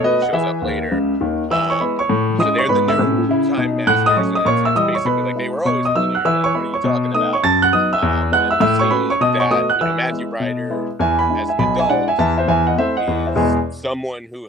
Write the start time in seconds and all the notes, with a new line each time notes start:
0.03 A3 B3 F#4 B4 D#5
0.22 D#5 F#5
0.33 E3 G#4 B4 E5
0.62 D#2 D#3
0.92 C#2 C#3
1.21 D#2 D#3
1.51 E3 E5 E6
1.70 C#5 C#6
1.80 G#3 B3 E4 B4 B5
1.99 C#5 C#6
2.10 A2
2.39 G#3 C#4 E4 D#5 D#6
2.58 C#5 C#6
2.68 G#2 B3 B4 B5
2.88 E5 E6
2.99 A2 C#4
3.29 C#3 E4
3.57 B2 D#4
3.87 A2 F#5 F#6
4.06 D#5 D#6
4.16 F#3 A3 C#4 C#5 C#6
4.35 D#5 D#6
4.45 A#2 C#5 C#6
4.65 E5 E6
4.75 E3 G3 E4 D#5 D#6
4.95 C#5 C#6
5.05 B2 B4 B5
5.36 G#3 B3 E4
5.65 B2 C#5 C#6
5.85 D#5 D#6
5.95 F#3 B3 D#4 E5 E6
6.15 F#5 F#6
6.25 E3 E5 E6
6.44 C#5 C#6
6.54 G#3 B3 E4 B4 B5
6.74 C#5 C#6
6.84 B2
7.14 A3 B3 D#4 D#5 D#6
7.33 C#5 C#6
7.43 F#2 A5 A6
7.62 F#5 F#6
7.72 F#3 B3 D#4 D#5 D#6
7.93 E5 E6
8.02 E2
8.32 G#3 B3 E4 F#5 F#6
8.51 E5 E6
8.60 A2 E5 E6
8.79 C#5 C#6
8.90 A3 C#4 F#4 B4 B5
9.10 C#5 C#6
9.21 B2 D#5 D#6
9.40 C#5 C#6
9.50 A3 B3 F#4 D#5 D#6
9.70 F#5 F#6
9.81 E3 E5 E6
10.10 G#3 B3 E4
10.40 B2
10.70 G#3 B3 E4
10.99 E2 E3 E5 G#5
11.19 G#5 B5
11.29 G#3 D4 E4
11.48 E5 G#5
11.59 B1 B2 G#5 B5
11.79 E5 G#5
11.89 G#3 D4 E4 D5 F#5
12.08 E5 G#5
12.18 E2 E3 E5 A5
12.38 C5 E5
12.48 E2 E3 E5 G#5
12.67 D#5 F#5
12.77 A3 C4 E4 C5 E5
12.97 D#5 F#5
13.07 E2 E3
13.27 C5 E5
13.35 E2 B2 G#3 B3 E4 G#4 E5